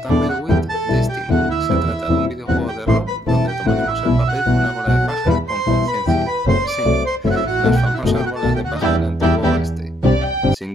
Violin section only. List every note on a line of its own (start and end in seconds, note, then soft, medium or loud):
0.09 0.28 D4 medium
0.30 0.39 F#4 medium
0.51 0.60 G4 medium
0.71 1.07 A4 medium
1.11 1.29 G4 medium
1.31 1.49 F#4 medium
1.50 2.25 E4 medium
2.48 2.57 F#4 medium
2.69 2.77 G4 medium
2.87 2.96 C5 medium
3.08 3.17 B4 medium
3.28 3.46 A4 medium
3.48 3.66 G4 medium
3.69 3.86 F#4 medium
3.88 4.24 E4 medium
4.27 4.83 F#4 medium
4.86 5.05 F#4 medium
5.06 5.25 A4 medium
5.25 5.35 B4 medium
5.47 5.84 C5 medium
5.87 6.05 B4 medium
6.07 6.25 G4 medium
6.27 6.45 B4 medium
6.47 6.65 C5 medium
6.68 7.03 D5 medium
7.06 7.15 C5 medium
7.26 7.28 E4 medium
7.26 7.34 F#4 medium
7.36 7.44 E4 medium
7.46 7.73 F#4 medium
7.75 7.84 G4 medium
7.84 7.93 F#4 medium
7.94 7.99 E4 medium
8.04 8.09 D#4 medium
8.14 8.23 G4 medium
8.25 8.29 F#4 medium
8.34 8.52 A4 medium
8.54 8.58 G4 medium
8.64 8.73 F#4 medium
8.75 8.79 D#4 medium
8.82 8.95 D4 medium
8.82 8.95 E4 medium
8.82 8.95 G4 medium
9.22 9.35 D4 medium
9.22 9.35 E4 medium
9.22 9.35 G4 medium
9.42 9.55 D4 medium
9.42 9.56 E4 medium
9.42 9.55 G4 medium
10.05 10.23 D5 medium
10.24 10.54 G5 loud